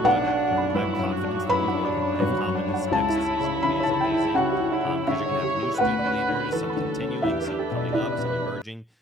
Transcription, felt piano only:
<<
  \new Staff \with { instrumentName = "Felt piano" } { \time 4/4 \key b \minor \tempo 4 = 83 fis''2 b''2 | a''4 b''16 a''16 g''8 fis''4 e''8 r8 | fis''2 e''4 d''4 | }
  \new Staff \with { instrumentName = "Felt piano" } { \clef bass \time 4/4 \key b \minor \tuplet 3/2 { b,,8 d'8 fis,8 g,8 fis,8 d'8 fis,8 d'8 fis,8 g,8 fis,8 d'8 } | \tuplet 3/2 { cis,8 e'8 cis8 d8 cis8 e'8 cis8 e'8 cis8 d8 cis8 e'8 } | \tuplet 3/2 { d,8 cis'8 d8 e8 d8 cis'8 e,8 d'8 b,8 cis8 b,8 d'8 } | }
>>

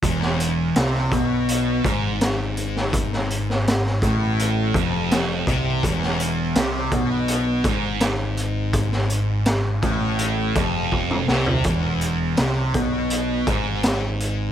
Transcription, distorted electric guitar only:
\new Staff \with { instrumentName = "Distorted electric guitar" } { \clef bass \time 4/4 \tempo 4 = 82 e,4 c8 b,4 gis,4.~ | gis,4. a,4 f,4 c8 | e,4 c8 b,4 gis,4.~ | gis,4. a,4 f,4 c8 |
e,4 c8 b,4 gis,4. | }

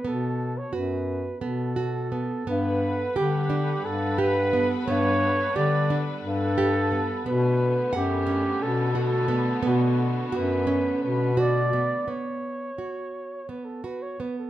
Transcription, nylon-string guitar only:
\new Staff \with { instrumentName = "Nylon-string guitar" } { \time 7/8 \key b \minor \tempo 4 = 87 b4 fis'4 b8 fis'8 b8 | b4 g'8 d'4 g'8 b8 | b4 g'8 d'4 g'8 b8 | b4 fis''8 cis'4 fis'8 b8 |
b4 fis'8 cis'4 fis'8 b8 | b4 fis'4 b8 fis'8 b8 | }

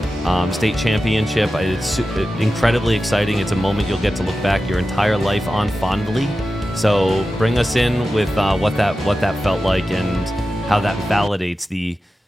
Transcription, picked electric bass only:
\new Staff \with { instrumentName = "Picked electric bass" } { \clef bass \time 4/4 \key a \major \tempo 4 = 128 d,8 d,8 d,8 d,8 d,4 d,8 b,,8 | a,,8 a,,8 a,,8 a,,8 a,,4 a,,8 a,,8 | b,,8 b,,8 b,,8 b,,8 b,,4 b,,8 b,,8 | a,,8 a,,8 a,,8 a,,8 a,,4 a,,8 a,,8 |
d,8 d,8 d,8 d,8 d,4 d,8 d,8 | a,,8 a,,8 a,,8 a,,8 a,,4 a,,8 a,,8 | }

